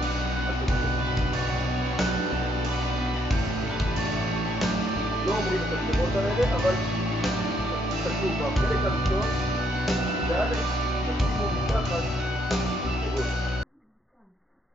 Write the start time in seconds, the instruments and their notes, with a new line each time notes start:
Already playing: fingered electric bass B1, string section B4 F#5 A5
0.01 overdriven electric guitar B2 F#3 B3 D4 F#4 B4, lead electric guitar F#5, glockenspiel D6, crash
0.12 lead electric guitar F#5
0.18 overdriven electric guitar B3 D4 F#4 B4, lead electric guitar F#5
0.26 lead electric guitar F#5
0.33 distorted electric guitar B3 D4 F#4, lead electric guitar F#5
0.37 distorted electric guitar B4, lead electric guitar F#5
0.51 overdriven electric guitar B3 D4 F#4 B4
0.67 fingered electric bass B1, overdriven electric guitar B2 F#3 B3 D4 F#4 B4, glockenspiel F#6, kick, crash
0.99 overdriven electric guitar B3 D4 F#4 B4, lead electric guitar B4
1.16 overdriven electric guitar B3 D4 F#4 B4, kick
1.33 overdriven electric guitar B2 F#3 B3 D4 F#4 B4, lead electric guitar C#5, glockenspiel A6, crash
1.40 lead electric guitar C#5
1.48 distorted electric guitar B3 D4 F#4 B4, lead electric guitar C#5
1.56 lead electric guitar C#5
1.64 overdriven electric guitar B3 D4 F#4, lead electric guitar C#5, muted distorted electric guitar stroke
1.69 overdriven electric guitar B4, lead electric guitar C#5
1.78 overdriven electric guitar B4, lead electric guitar C#5
1.83 overdriven electric guitar B3 D4 F#4, lead electric guitar C#5
1.93 lead electric guitar C#5
1.99 fingered electric bass B1, lead electric guitar A4, glockenspiel F#6, snare, crash
2.15 overdriven electric guitar B3 D4 F#4 B4
2.31 fingered electric bass B1, overdriven electric guitar B3 D4 F#4 B4, lead electric guitar A4
2.48 overdriven electric guitar B3 D4 F#4 B4
2.64 overdriven electric guitar B2 F#3 B3 D4 F#4 B4, glockenspiel D6, crash
2.69 lead electric guitar B4
2.76 lead electric guitar B4
2.81 overdriven electric guitar B3 D4 F#4 B4, lead electric guitar B4
2.90 lead electric guitar B4
2.98 distorted electric guitar B3 D4 F#4 B4, lead electric guitar B4
3.07 lead electric guitar B4
3.14 overdriven electric guitar B3 D4 F#4 B4
3.31 fingered electric bass A1, overdriven electric guitar A2 E3 A3 D4 E4 A4, string section G4 E5, glockenspiel G6, kick, crash
3.64 overdriven electric guitar A3 D4 E4 A4, lead electric guitar B4
3.80 overdriven electric guitar A3 D4 E4 A4, kick
3.96 overdriven electric guitar A2 E3 A3 D4 E4 A4, lead electric guitar C#5, glockenspiel A6, crash
4.06 lead electric guitar C#5
4.12 distorted electric guitar A3 D4 E4 A4, lead electric guitar C#5
4.21 lead electric guitar C#5
4.28 overdriven electric guitar A3 D4 E4, lead electric guitar C#5, muted distorted electric guitar stroke
4.33 overdriven electric guitar A4, lead electric guitar C#5
4.43 overdriven electric guitar E4 A4, lead electric guitar C#5
4.47 overdriven electric guitar A3 D4, lead electric guitar C#5
4.58 lead electric guitar C#5, snare, crash
4.62 fingered electric bass A1, lead electric guitar D5, glockenspiel G6
4.72 lead electric guitar D5
4.78 overdriven electric guitar A3 D4 E4 A4, lead electric guitar D5
4.88 lead electric guitar D5
4.94 fingered electric bass A1, overdriven electric guitar A3 D4 E4 A4, lead electric guitar D5
5.02 lead electric guitar D5
5.09 overdriven electric guitar E4 A4, lead electric guitar D5
5.14 overdriven electric guitar A3 D4, lead electric guitar D5
5.24 overdriven electric guitar A2, lead electric guitar D5, crash
5.28 overdriven electric guitar E3 A3 D4 E4 A4, lead electric guitar F#5, glockenspiel D6
5.39 lead electric guitar F#5
5.43 overdriven electric guitar A3 D4 E4 A4, lead electric guitar F#5
5.54 lead electric guitar F#5
5.61 distorted electric guitar A3 D4 E4 A4, lead electric guitar F#5
5.68 lead electric guitar F#5
5.77 overdriven electric guitar A3 D4 E4 A4
5.93 fingered electric bass A1, overdriven electric guitar A2 E3 A3 D4 E4 A4, glockenspiel G6, kick, crash
6.26 overdriven electric guitar A3 D4 E4 A4
6.30 lead electric guitar B4
6.43 overdriven electric guitar A3 D4 E4 A4, kick
6.59 overdriven electric guitar A2 E3 A3 D4 E4 A4, lead electric guitar C#5, glockenspiel A6, crash
6.70 lead electric guitar C#5
6.75 distorted electric guitar A3 D4 E4 A4, lead electric guitar C#5
6.85 lead electric guitar C#5
6.91 overdriven electric guitar A3 D4 E4 A4, lead electric guitar C#5, muted distorted electric guitar stroke
6.99 lead electric guitar C#5
7.06 overdriven electric guitar E4 A4, lead electric guitar C#5
7.11 overdriven electric guitar A3 D4, lead electric guitar C#5
7.22 fingered electric bass A1, lead electric guitar C#5, glockenspiel G6, snare, crash
7.27 lead electric guitar D5
7.34 lead electric guitar D5
7.41 overdriven electric guitar A3 D4 E4 A4, lead electric guitar D5
7.50 lead electric guitar D5
7.57 fingered electric bass A1, overdriven electric guitar A3 D4 E4 A4, lead electric guitar D5
7.64 lead electric guitar D5
7.71 overdriven electric guitar A4, lead electric guitar D5
7.76 overdriven electric guitar A3 D4 E4, lead electric guitar D5
7.87 overdriven electric guitar A2, lead electric guitar D5
7.91 overdriven electric guitar E3 A3 D4 E4 A4, lead electric guitar E5, glockenspiel D6, crash
8.00 lead electric guitar E5
8.07 overdriven electric guitar D4 E4 A4, lead electric guitar E5, snare
8.11 overdriven electric guitar A3, lead electric guitar E5
8.23 distorted electric guitar A3 D4 E4 A4, lead electric guitar E5
8.31 lead electric guitar E5
8.40 overdriven electric guitar A3 D4 E4 A4
8.56 fingered electric bass B1, overdriven electric guitar B2 F#3 B3 D4 F#4 B4, string section B4 F#5, lead electric guitar D5, glockenspiel F#6, kick, crash
8.67 lead electric guitar D5
8.72 lead electric guitar D5
8.81 lead electric guitar D5
8.89 overdriven electric guitar B3 D4 F#4 B4, lead electric guitar D5
8.97 lead electric guitar D5
9.04 overdriven electric guitar D4 F#4 B4, lead electric guitar D5, kick
9.08 overdriven electric guitar B3
9.12 lead electric guitar D5
9.20 overdriven electric guitar B2 F#3 B3 D4 F#4 B4, lead electric guitar D5, glockenspiel A6, crash
9.27 lead electric guitar D5
9.35 lead electric guitar D5
9.39 distorted electric guitar B3 D4 F#4 B4
9.43 lead electric guitar D5
9.51 overdriven electric guitar B3, lead electric guitar D5
9.55 overdriven electric guitar D4 F#4 B4, lead electric guitar F#5, muted distorted electric guitar stroke
9.70 overdriven electric guitar B3 D4 F#4 B4
9.88 fingered electric bass B1, lead electric guitar E5, glockenspiel F#6, snare, crash
9.97 lead electric guitar E5
10.03 overdriven electric guitar B3 D4 F#4 B4, lead electric guitar E5
10.12 lead electric guitar E5
10.20 fingered electric bass B1, overdriven electric guitar B3 D4 F#4 B4, lead electric guitar E5
10.28 lead electric guitar E5
10.34 overdriven electric guitar D4 F#4 B4, lead electric guitar E5
10.39 overdriven electric guitar B3
10.43 lead electric guitar E5
10.50 overdriven electric guitar B2 F#3, lead electric guitar E5, crash
10.54 overdriven electric guitar B3 D4 F#4 B4, lead electric guitar D5, glockenspiel D6
10.63 lead electric guitar D5
10.69 overdriven electric guitar B3 D4 F#4 B4, lead electric guitar D5
10.78 lead electric guitar D5
10.84 distorted electric guitar B3, lead electric guitar D5
10.88 distorted electric guitar D4 F#4 B4
10.92 lead electric guitar D5
11.02 overdriven electric guitar B3 D4 F#4 B4
11.19 fingered electric bass B1, overdriven electric guitar B2 F#3 B3 D4 F#4 B4, lead electric guitar D5, kick, crash
11.29 lead electric guitar D5
11.36 lead electric guitar D5
11.44 lead electric guitar D5
11.50 overdriven electric guitar B3 D4, lead electric guitar D5
11.54 overdriven electric guitar F#4 B4
11.59 lead electric guitar D5
11.66 overdriven electric guitar F#4 B4, lead electric guitar D5, kick
11.71 overdriven electric guitar B3 D4, lead electric guitar D5
11.81 overdriven electric guitar B2, lead electric guitar D5
11.85 overdriven electric guitar F#3 B3 D4 F#4 B4, lead electric guitar E5, crash
12.18 overdriven electric guitar B3 D4 F#4 B4, lead electric guitar F#5
12.35 overdriven electric guitar B3 D4 F#4 B4
12.51 fingered electric bass B1, lead electric guitar D5, snare, crash
12.68 overdriven electric guitar B3 D4 F#4 B4
12.84 fingered electric bass B1, overdriven electric guitar B3 D4 F#4 B4, lead electric guitar E5
13.01 overdriven electric guitar B3 D4 F#4 B4
13.17 overdriven electric guitar B2 F#3 B3 D4 B4, lead electric guitar F#5, crash
13.21 overdriven electric guitar F#4
13.26 lead electric guitar F#5
13.33 overdriven electric guitar B3 D4 F#4 B4, lead electric guitar F#5
13.41 lead electric guitar F#5
13.48 lead electric guitar F#5
13.57 lead electric guitar F#5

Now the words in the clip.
אל תגיד. אה? לא אומרים את השמות האלה, אבל תסתכלו, בחלק הראשון, מתחיל באלף, תשימו מתחת סגול.